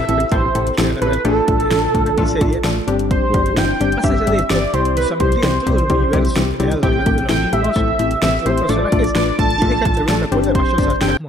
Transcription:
Already playing: analog synth lead E5
0.09 fm bass A1, analog polysynth C4 E4 G4 A4, closed hi-hat
0.20 closed hi-hat
0.32 fm bass A1, analog polysynth C4 E4 G4 A4, analog synth lead C5, kick, closed hi-hat
0.55 fm bass A1, analog polysynth C4 E4 G4 A4, closed hi-hat
0.67 closed hi-hat
0.78 fm bass A1, analog polysynth C4 E4 G4 A4, snare, closed hi-hat
1.02 fm bass A1, analog polysynth C4 E4 G4 A4, analog synth lead B4, closed hi-hat
1.13 closed hi-hat
1.25 fm bass A1, analog polysynth A3 D4 F4 A4, analog synth lead A4, closed hi-hat
1.48 fm bass A1, analog polysynth A3 D4 F4 A4, kick, closed hi-hat
1.60 closed hi-hat
1.71 fm bass A1, analog polysynth A3 D4 F4 A4, snare, closed hi-hat
1.95 fm bass A1, analog polysynth A3 D4 F4 A4, kick, closed hi-hat
2.06 closed hi-hat
2.18 fm bass A1, analog polysynth A3 D4 F4 A4, kick, closed hi-hat
2.41 fm bass A1, analog polysynth A3 D4 F4 A4, kick, closed hi-hat
2.53 closed hi-hat
2.64 fm bass A1, analog polysynth A3 D4 F4 A4, snare, closed hi-hat
2.87 fm bass G1, analog polysynth G3 C4 D4 G4, closed hi-hat
2.99 closed hi-hat
3.11 analog synth lead C5, kick, closed hi-hat
3.34 fm bass G1, analog polysynth G3 C4 D4 G4, kick, closed hi-hat
3.46 closed hi-hat
3.57 fm bass G1, analog polysynth G3 C4 D4 E4, analog synth lead G5, snare, closed hi-hat
3.81 fm bass G1, analog polysynth G3 C4 D4 G4, closed hi-hat
3.92 closed hi-hat
4.04 fm bass G1, analog polysynth G3 C4 D4 G4, analog synth lead E5, kick, closed hi-hat
4.27 fm bass G1, analog polysynth G3 C4 D4 G4, closed hi-hat
4.39 closed hi-hat
4.50 fm bass G1, analog polysynth G3 C4 D4 G4, analog synth lead D5, snare, closed hi-hat
4.74 fm bass C2, analog polysynth G3 C4 E4 G4, analog synth lead C5, closed hi-hat
4.85 closed hi-hat
4.97 analog synth lead B4, closed hi-hat
5.20 fm bass C2, analog polysynth G3 C4 E4 G4, analog synth lead C5, kick, closed hi-hat
5.32 closed hi-hat
5.43 fm bass C2, analog polysynth G3 C4 E4 G4, analog synth lead C5, snare, closed hi-hat
5.67 fm bass C2, analog polysynth G3 C4 E4 G4, kick, closed hi-hat
5.78 closed hi-hat
5.90 fm bass C2, analog polysynth G3 C4 E4 G4, kick, closed hi-hat
6.13 fm bass C2, analog polysynth G3 C4 E4 G4, kick, closed hi-hat
6.25 closed hi-hat
6.36 fm bass C2, analog polysynth G3 C4 E4 G4, snare, closed hi-hat
6.60 fm bass C2, analog polysynth G3 C4 E4 G4, closed hi-hat
6.71 closed hi-hat
6.83 fm bass A1, analog polysynth A3 C4 E4 G4, analog synth lead G5, kick, closed hi-hat
7.06 fm bass A1, analog polysynth A3 C4 E4 G4, kick, closed hi-hat
7.18 closed hi-hat
7.29 fm bass A1, analog polysynth A3 C4 E4 A4, analog synth lead G5, snare, closed hi-hat
7.53 fm bass A1, analog polysynth A3 C4 E4 G4, analog synth lead E5, closed hi-hat
7.64 closed hi-hat
7.76 fm bass A1, analog polysynth A3 C4 E4 A4, analog synth lead E5, kick, closed hi-hat
7.99 fm bass A1, analog polysynth A3 C4 E4 G4, closed hi-hat
8.11 closed hi-hat
8.22 fm bass A1, analog polysynth A3 C4 E4 G4, analog synth lead E5, snare, closed hi-hat
8.46 fm bass A1, analog polysynth A3 C4 E4 G4, analog synth lead C5, closed hi-hat
8.58 closed hi-hat
8.69 fm bass A1, analog polysynth A3 D4 F4 A4, analog synth lead D5, closed hi-hat
8.92 fm bass A1, analog polysynth A3 D4 F4 A4, kick, closed hi-hat
9.04 closed hi-hat
9.15 fm bass A1, analog polysynth A3 D4 F4 B4, analog synth lead D5, snare, closed hi-hat
9.39 fm bass A1, analog polysynth A3 D4 F4 A4, analog synth lead A5, kick, closed hi-hat
9.50 closed hi-hat
9.62 fm bass A1, analog polysynth A3 D4 F4 A4, kick, closed hi-hat
9.85 fm bass A1, analog polysynth A3 D4 F4 A4, kick, closed hi-hat
9.97 closed hi-hat
10.08 fm bass A1, analog polysynth A3 D4 F4 A4, snare, closed hi-hat
10.32 fm bass G1, analog polysynth C4 D4 G4 C5, closed hi-hat
10.44 closed hi-hat
10.55 analog synth lead C5, kick, closed hi-hat
10.78 fm bass G1, analog polysynth C4 D4 G4 D5, kick, closed hi-hat
10.90 closed hi-hat
11.01 fm bass G1, analog polysynth C4 D4 G4 A4, analog synth lead G5, snare, closed hi-hat

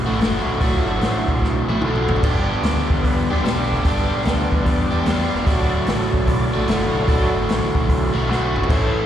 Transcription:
0.05 picked electric bass A1, overdriven electric guitar A2 D3 A3 F#4
0.10 overdriven electric guitar D2
0.19 picked electric bass F#1, overdriven electric guitar D2 A2 D3, snare, open hi-hat
0.23 overdriven electric guitar A3 F#4
0.46 picked electric bass B1
0.59 picked electric bass D1, overdriven electric guitar D2 A2 D3 A3 F#4, tonewheel organ F#3 A3 D4, kick, open hi-hat
0.74 tonewheel organ F4
0.86 picked electric bass G1, tonewheel organ A4
0.97 picked electric bass A1, tonewheel organ B4
1.01 tonewheel organ C5, snare, open hi-hat
1.26 picked electric bass B1, tonewheel organ F#3 A3 D4, kick
1.42 picked electric bass B1, kick, snare
1.68 picked electric bass B1, overdriven electric guitar D3 A3 F#4, high tom
1.72 overdriven electric guitar D2 A2
1.82 picked electric bass B1, overdriven electric guitar D2 A2 D3 A3, tonewheel organ A4, mid tom
1.86 overdriven electric guitar F#4
1.95 tonewheel organ F4, mid tom
2.08 picked electric bass G1, tonewheel organ D4, floor tom
2.16 floor tom
2.22 picked electric bass G1, overdriven electric guitar G2 D3 G3 B3 D4 G4, tonewheel organ G3 B3 D4, kick, crash
2.62 picked electric bass D2, snare, open hi-hat
2.90 picked electric bass E2, kick
3.04 picked electric bass E2, kick, open hi-hat
3.29 picked electric bass D2, overdriven electric guitar D3 G3 B3 D4 G4, tonewheel organ G3 B3 D4
3.34 overdriven electric guitar G2
3.40 picked electric bass B1, overdriven electric guitar G2, tonewheel organ F4
3.44 overdriven electric guitar D3 G3 B3 D4 G4, tonewheel organ F#4, snare, open hi-hat
3.60 tonewheel organ G4
3.71 picked electric bass E1, tonewheel organ A4, snare
3.83 picked electric bass G1, overdriven electric guitar G2 D3 G3 B3 D4 G4, tonewheel organ G3 B3 D4, kick, open hi-hat
4.00 tonewheel organ G4
4.10 picked electric bass B1
4.21 picked electric bass D2, snare, open hi-hat
4.27 snare
4.52 picked electric bass E2, kick
4.62 picked electric bass E2, tonewheel organ C#5, kick, open hi-hat
4.67 tonewheel organ D5
4.91 picked electric bass E2, overdriven electric guitar G2 D3 G3 B3 D4 G4, tonewheel organ G3 B3 D4
5.05 picked electric bass E2, overdriven electric guitar G2 D3 G3 B3 D4 G4, tonewheel organ F5, snare, open hi-hat
5.33 picked electric bass E1, snare
5.46 picked electric bass D1, overdriven electric guitar D2 A2 D3 A3 F#4, tonewheel organ F#3 A3 D4 A4 D5, kick, open hi-hat
5.86 picked electric bass A1, snare, open hi-hat
6.13 picked electric bass B1, kick
6.24 picked electric bass B1, tonewheel organ C#5, kick, open hi-hat
6.29 tonewheel organ D5
6.53 picked electric bass A1, overdriven electric guitar D2 A2 D3 A3 F#4
6.66 picked electric bass F#1, overdriven electric guitar D2 A2 D3 A3 F#4, tonewheel organ F5, snare, open hi-hat
6.95 picked electric bass B1
7.06 picked electric bass D1, overdriven electric guitar D2 A2 D3 A3 F#4, tonewheel organ F#3 A3 D4 A4 D5, kick, open hi-hat
7.36 picked electric bass G1
7.49 picked electric bass A1, snare, open hi-hat
7.75 picked electric bass B1, kick
7.88 picked electric bass B1, tonewheel organ F#3 A3 D4, kick, open hi-hat
8.11 picked electric bass B1, overdriven electric guitar A3 F#4, tonewheel organ E5
8.16 overdriven electric guitar D2 A2 D3, tonewheel organ F5
8.27 picked electric bass B1, overdriven electric guitar D2 A2 D3 A3 F#4, tonewheel organ C5
8.31 snare
8.55 picked electric bass G1, tonewheel organ A4, mid tom
8.64 tonewheel organ E3, floor tom
8.68 picked electric bass A1, overdriven electric guitar A2 E3 A3 C#4 E4 A4, tonewheel organ A3 C#4 C5, kick, crash
8.92 tonewheel organ E5
8.96 tonewheel organ F5

